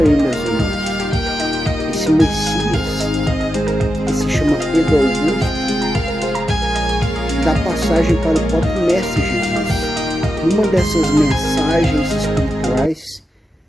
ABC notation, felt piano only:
X:1
M:4/4
L:1/8
Q:1/4=112
K:Ebmix
V:1 name="Felt piano"
E B, G, z B, E B, G, | A, z C E C A, z C | F C A, z C A, A c | A, z B, D B, A, z B, |
E B, G, z B, E B, G, | A, z C E C A, z C |]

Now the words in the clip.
aí, meus irmãos. Esse Messias que se chama Pedro Augusto dá passagem para o próprio mestre Jesus. Numa dessas mensagens espirituais,